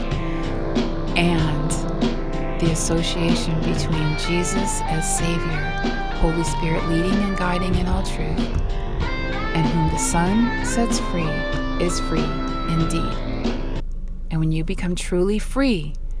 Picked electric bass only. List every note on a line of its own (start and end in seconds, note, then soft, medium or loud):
0.43 0.58 G1 medium
0.60 0.74 G1 medium
0.92 1.06 G1 medium
1.08 1.37 G2 loud
1.38 1.53 G1 loud
1.55 2.78 G1 medium
3.14 3.43 G2 medium
3.45 3.59 A#1 medium
3.61 3.75 A1 medium
3.77 3.91 G1 medium
3.93 4.07 G1 medium
4.08 4.38 G1 medium
4.56 4.85 G1 medium
5.04 5.33 G1 medium
5.36 5.65 G1 medium
5.83 6.31 E2 medium
6.31 6.45 D2 medium
6.63 7.11 G1 medium
7.11 7.40 D2 medium
7.58 7.87 A#1 medium
7.90 8.34 F1 medium
8.37 8.66 G1 medium
8.85 8.99 F1 medium
9.01 9.15 G1 medium
9.16 9.46 G1 medium
9.64 9.93 G1 medium
10.12 10.41 G1 medium
10.43 10.72 G1 medium
10.90 11.38 A2 medium
11.38 11.53 G2 medium
11.70 12.19 G1 medium
12.17 12.47 G2 medium
12.65 12.94 E2 medium
12.96 13.41 A1 medium
13.44 13.74 G1 medium